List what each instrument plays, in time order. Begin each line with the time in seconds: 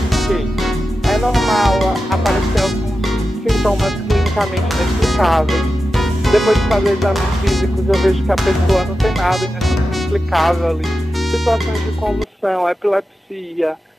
0.12 sub bass D#1, marimba A#3 C#4 D#4 F#4, horn section D#4 F#4 A#4 D#5, trumpet F#4, kick, hi-hat pedal, low conga, shaker
0.27 high conga, shaker
0.43 high conga
0.58 marimba A#3 C#4 D#4 F#4, horn section C#4 F#4 A#4 C#5, trumpet F#4, cross-stick, shaker
0.73 low conga, shaker
0.89 high conga, shaker
1.03 sub bass F#1, marimba A#3 C#4 D#4 F#4, horn section A#3 D#4 F#4 A#4, trumpet G#4, kick, open hi-hat, shaker
1.19 shaker
1.33 marimba A#3 C#4 D#4 F#4, horn section A#3 D#4 F#4 A#4, trumpet A#4, kick, hi-hat pedal, low conga, shaker
1.50 high conga, shaker
1.65 sub bass A#1, kick, high conga
1.81 marimba A#3 C#4 D#4 F#4, cross-stick, shaker
1.95 cross-stick, shaker
2.12 mid tom, high conga, shaker
2.26 sub bass G#1, horn section F#3 B3 D#4 F#4, marimba G#3 B3 D#4 F#4, clap, open hi-hat, low conga, shaker
2.42 cross-stick, high conga, shaker
2.57 marimba G#3 B3 D#4 F#4, trumpet G#4, kick, hi-hat pedal, low conga, shaker
2.73 high conga, shaker
2.87 high conga, shaker
3.03 marimba G#3 B3 D#4 F#4, trumpet A#4, cross-stick, shaker
3.18 low conga, shaker
3.34 high conga, shaker
3.48 sub bass G#1, marimba G#3 B3 D#4 F#4, trumpet G#4, kick, open hi-hat, shaker
3.64 shaker
3.78 trumpet G#4, kick, hi-hat pedal, low conga, shaker
3.95 high conga, shaker
4.10 sub bass D#2, trumpet F#4, kick, mid tom, high conga
4.26 cross-stick, shaker
4.40 cross-stick, shaker
4.57 mid tom, high conga, shaker
4.71 sub bass B1, marimba G#3 B3 D#4 F#4, trumpet A#4, clap, open hi-hat, low conga, shaker
4.87 cross-stick, high conga, shaker
5.02 sub bass C#2, marimba G#3 B3 C#4 F#4, horn section D#4 G#4 B4 D#5, trumpet G#4, kick, hi-hat pedal, low conga, shaker
5.18 high conga, shaker
5.32 high conga, shaker
5.48 marimba G#3 B3 C#4 F#4, horn section C#4 F#4 G#4 C#5, trumpet G#4, cross-stick, shaker
5.63 low conga, shaker
5.79 high conga, shaker
5.93 sub bass D#2, marimba G#3 B3 C#4 F#4, horn section B3 F#4 G#4 B4, trumpet A#4, kick, open hi-hat, shaker
6.09 shaker
6.24 marimba G#3 B3 C#4 F#4, horn section G#3 B3 C#4 G#4, trumpet B4, kick, hi-hat pedal, low conga, shaker
6.40 high conga, shaker
6.55 sub bass G#1, kick, mid tom, high conga, shaker
6.71 marimba G#3 B3 C#4 F#4, cross-stick, shaker
6.85 cross-stick, shaker
7.02 mid tom, high conga, shaker
7.16 sub bass B1, horn section F#3 B3 C#4 F#4, clap, open hi-hat, low conga, shaker
7.32 cross-stick, high conga, shaker
7.46 sub bass C#2, marimba G#3 B3 C#4 F#4, trumpet G#4, kick, hi-hat pedal, low conga, shaker
7.63 high conga, shaker
7.77 high conga, shaker
7.93 marimba G#3 B3 C#4 F#4, trumpet A#4, cross-stick, shaker
8.08 low conga, shaker
8.24 high conga, shaker
8.38 sub bass D#2, marimba G#3 B3 C#4 F#4, trumpet G#4, kick, cross-stick, clap, open hi-hat, shaker
8.54 mid tom, shaker
8.68 trumpet G#4, kick, hi-hat pedal, low conga, shaker
8.85 high conga, shaker
9.00 sub bass G#1, trumpet F#4, kick, high conga, shaker
9.16 cross-stick, shaker
9.31 trumpet G#4, high tom
9.47 high conga
9.61 sub bass C#2, marimba G#3 B3 C#4 F#4, trumpet F#4, mid tom, low conga
9.77 floor tom, high conga
9.92 sub bass D#2, marimba A#3 C#4 D#4 F#4, trumpet F#4, shaker
10.07 shaker
10.38 marimba A#3 C#4 D#4 F#4, trumpet F#4, cross-stick, shaker
10.53 shaker
10.69 shaker
10.83 marimba A#3 C#4 D#4 F#4, trumpet G#4, cross-stick, shaker
10.99 shaker
11.13 marimba A#3 C#4 D#4 F#4, trumpet A#4, shaker
11.30 shaker
11.60 marimba A#3 C#4 D#4 F#4, cross-stick, shaker
11.74 cross-stick, shaker
11.92 shaker
12.06 sub bass G#1, marimba G#3 B3 D#4 F#4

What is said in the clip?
que é normal aparecer alguns sintomas clinicamente inexplicáveis. Depois de fazer exames físicos, eu vejo que a pessoa não tem nada inexplicável ali. Situações de convulsão, epilepsia,